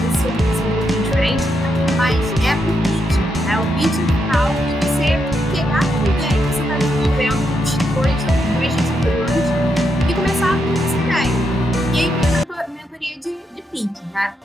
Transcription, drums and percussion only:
0.15 kick medium
0.28 snare soft
0.39 kick loud
0.39 open hi-hat medium
0.53 snare soft
0.89 snare loud
0.89 open hi-hat soft
1.13 kick medium
1.39 open hi-hat soft
1.88 snare loud
1.88 open hi-hat medium
2.12 kick medium
2.37 kick loud
2.37 open hi-hat medium
2.85 snare loud
2.85 open hi-hat medium
3.10 kick medium
3.35 open hi-hat medium
3.84 snare loud
3.84 open hi-hat medium
4.09 kick medium
4.33 kick loud
4.33 open hi-hat medium
4.47 snare soft
4.82 snare loud
4.82 open hi-hat medium
5.07 kick medium
5.33 open hi-hat soft
5.81 snare loud
5.81 open hi-hat medium
6.06 kick medium
6.19 snare soft
6.30 kick loud
6.30 open hi-hat medium
6.81 snare loud
6.81 open hi-hat medium
7.05 kick medium
7.31 open hi-hat medium
7.80 snare loud
7.80 open hi-hat medium
8.04 kick medium
8.29 kick loud
8.29 open hi-hat medium
8.43 snare soft
8.78 snare loud
8.78 open hi-hat medium
9.03 kick medium
9.28 open hi-hat soft
9.76 snare loud
9.76 open hi-hat medium
10.01 kick medium
10.16 snare soft
10.28 open hi-hat medium
10.76 open hi-hat medium
11.24 open hi-hat medium
11.73 open hi-hat medium
12.23 kick loud
12.23 open hi-hat medium
12.23 crash loud

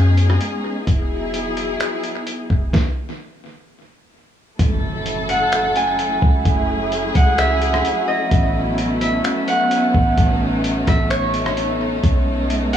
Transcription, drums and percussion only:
0.17 closed hi-hat medium
0.30 cross-stick medium
0.41 closed hi-hat medium
0.87 kick loud
0.87 closed hi-hat medium
1.34 closed hi-hat medium
1.57 closed hi-hat medium
1.80 finger snap loud
1.80 closed hi-hat medium
2.04 closed hi-hat medium
2.27 closed hi-hat medium
2.50 kick loud
2.73 kick loud
2.73 snare medium
4.59 kick loud
4.59 closed hi-hat medium
5.06 closed hi-hat medium
5.29 closed hi-hat medium
5.52 finger snap loud
5.52 closed hi-hat medium
5.76 closed hi-hat medium
5.99 closed hi-hat medium
6.22 kick loud
6.45 kick loud
6.45 closed hi-hat medium
6.92 closed hi-hat medium
7.15 kick loud
7.15 closed hi-hat medium
7.38 finger snap loud
7.38 closed hi-hat medium
7.62 closed hi-hat medium
7.74 cross-stick medium
7.85 closed hi-hat medium
8.31 kick loud
8.31 closed hi-hat medium
8.78 closed hi-hat medium
9.01 closed hi-hat medium
9.24 finger snap loud
9.24 closed hi-hat medium
9.48 closed hi-hat medium
9.71 closed hi-hat medium
9.94 kick medium
10.18 kick loud
10.18 closed hi-hat medium
10.64 closed hi-hat medium
10.87 kick medium
10.87 cross-stick loud
10.87 closed hi-hat medium
11.10 finger snap loud
11.10 closed hi-hat medium
11.34 closed hi-hat medium
11.46 cross-stick medium
11.57 closed hi-hat medium
12.04 kick loud
12.04 closed hi-hat medium
12.50 closed hi-hat medium

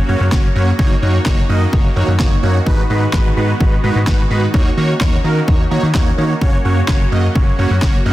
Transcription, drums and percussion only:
0.32 kick loud
0.32 snare medium
0.32 clap loud
0.79 kick loud
1.26 kick loud
1.26 snare medium
1.26 clap loud
1.73 kick loud
2.20 kick loud
2.20 snare medium
2.20 clap medium
2.66 kick loud
3.13 kick loud
3.13 snare medium
3.13 clap loud
3.60 kick loud
4.07 kick loud
4.07 snare medium
4.07 clap medium
4.54 kick loud
5.01 kick loud
5.01 snare medium
5.01 clap loud
5.48 kick loud
5.95 kick loud
5.95 snare medium
5.95 clap medium
6.41 kick loud
6.88 kick loud
6.88 snare medium
6.88 clap loud
7.35 kick loud
7.82 kick loud
7.82 snare medium
7.82 clap loud

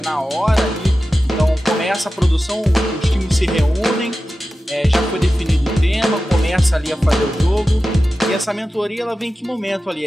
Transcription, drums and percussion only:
0.04 closed hi-hat medium
0.04 tambourine medium
0.31 closed hi-hat medium
0.31 tambourine medium
0.48 kick loud
0.48 closed hi-hat soft
0.57 snare loud
0.57 clap loud
0.57 closed hi-hat medium
0.57 tambourine loud
0.85 kick medium
0.85 closed hi-hat medium
0.85 tambourine medium
1.02 closed hi-hat soft
1.12 kick medium
1.12 closed hi-hat medium
1.12 tambourine medium
1.30 snare medium
1.40 kick medium
1.40 closed hi-hat medium
1.57 closed hi-hat soft
1.66 snare loud
1.66 clap medium
1.66 closed hi-hat medium
1.66 tambourine loud
1.94 closed hi-hat medium
1.94 tambourine medium
2.12 closed hi-hat medium
2.22 kick loud
2.22 closed hi-hat medium
2.22 tambourine medium
2.49 closed hi-hat medium
2.49 tambourine medium
2.66 kick loud
2.66 closed hi-hat soft
2.76 snare loud
2.76 clap loud
2.76 closed hi-hat medium
2.76 tambourine loud
3.04 kick medium
3.04 closed hi-hat medium
3.04 tambourine medium
3.21 closed hi-hat soft
3.31 kick medium
3.31 closed hi-hat medium
3.31 tambourine medium
3.48 snare medium
3.58 kick loud
3.58 closed hi-hat medium
3.75 closed hi-hat medium
3.85 snare loud
3.85 clap medium
3.85 closed hi-hat medium
3.85 tambourine medium
4.13 closed hi-hat medium
4.13 tambourine medium
4.30 closed hi-hat medium
4.40 closed hi-hat medium
4.40 tambourine medium
4.68 closed hi-hat medium
4.68 tambourine medium
4.84 kick loud
4.84 closed hi-hat medium
4.94 snare loud
4.94 clap loud
4.94 closed hi-hat medium
4.94 tambourine loud
5.22 kick medium
5.22 open hi-hat medium
5.22 tambourine medium
5.39 closed hi-hat soft
5.49 kick medium
5.49 closed hi-hat medium
5.49 tambourine medium
5.66 snare medium
5.76 kick loud
5.76 closed hi-hat medium
5.93 closed hi-hat medium
6.03 snare loud
6.03 clap medium
6.03 closed hi-hat medium
6.03 tambourine loud
6.31 kick loud
6.31 snare medium
6.31 open hi-hat medium
6.31 tambourine medium
6.48 closed hi-hat medium
6.58 kick loud
6.58 closed hi-hat medium
6.58 tambourine medium
6.86 closed hi-hat medium
6.86 tambourine medium
7.02 kick loud
7.02 closed hi-hat soft
7.12 snare loud
7.12 clap loud
7.12 closed hi-hat medium
7.12 tambourine medium
7.40 kick medium
7.40 closed hi-hat medium
7.40 tambourine medium
7.57 closed hi-hat soft
7.67 kick medium
7.67 closed hi-hat medium
7.67 tambourine medium
7.84 snare medium
7.94 kick loud
7.94 closed hi-hat medium
8.11 closed hi-hat medium
8.21 snare loud
8.21 clap medium
8.21 closed hi-hat medium
8.21 tambourine loud

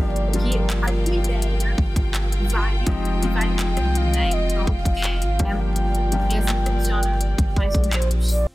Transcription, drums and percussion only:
0.16 closed hi-hat soft
0.33 closed hi-hat medium
0.52 closed hi-hat medium
0.70 clap loud
0.70 closed hi-hat medium
0.88 cross-stick loud
0.88 closed hi-hat medium
1.06 closed hi-hat medium
1.24 closed hi-hat medium
1.42 closed hi-hat medium
1.60 closed hi-hat medium
1.78 kick medium
1.96 kick medium
1.96 closed hi-hat medium
2.14 clap loud
2.14 closed hi-hat medium
2.32 closed hi-hat medium
2.50 closed hi-hat medium
2.87 kick loud
2.87 closed hi-hat medium
3.05 closed hi-hat soft
3.23 closed hi-hat medium
3.41 closed hi-hat medium
3.59 clap loud
3.59 closed hi-hat medium
3.77 cross-stick medium
3.77 closed hi-hat medium
3.95 closed hi-hat medium
4.14 closed hi-hat medium
4.31 closed hi-hat medium
4.50 closed hi-hat medium
4.67 kick medium
4.85 kick medium
4.85 closed hi-hat medium
5.04 clap loud
5.04 closed hi-hat medium
5.22 closed hi-hat medium
5.39 kick loud
5.39 closed hi-hat medium
5.76 closed hi-hat medium
5.95 closed hi-hat soft
6.12 closed hi-hat medium
6.30 closed hi-hat medium
6.48 clap loud
6.48 closed hi-hat medium
6.66 cross-stick medium
6.66 closed hi-hat medium
6.85 closed hi-hat medium
7.03 closed hi-hat medium
7.21 closed hi-hat medium
7.38 kick loud
7.38 closed hi-hat medium
7.56 kick medium
7.75 kick medium
7.75 closed hi-hat soft
7.84 closed hi-hat medium
7.93 clap loud
7.93 closed hi-hat medium
8.02 closed hi-hat medium
8.11 closed hi-hat medium
8.28 open hi-hat medium

